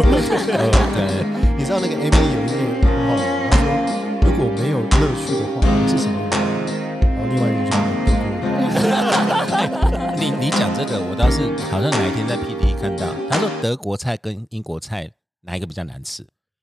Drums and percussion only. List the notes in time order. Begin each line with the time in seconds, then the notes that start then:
0.03 kick
0.38 tambourine
0.73 kick, clap
1.09 tambourine
1.43 kick
1.78 tambourine
2.13 kick, clap
2.48 tambourine
2.83 kick
3.17 tambourine
3.52 kick, clap
3.87 tambourine
4.22 kick
4.57 tambourine
4.92 kick, clap
5.27 tambourine
5.62 kick, crash
5.97 tambourine
6.33 clap
6.67 tambourine
7.02 kick
7.37 tambourine
7.72 clap
8.07 kick, tambourine
8.77 tambourine
9.13 clap
9.48 tambourine
9.82 kick
10.17 tambourine
10.53 clap
10.87 tambourine
11.23 kick
11.58 tambourine
11.93 clap
12.28 tambourine
12.63 kick
12.98 tambourine
13.33 clap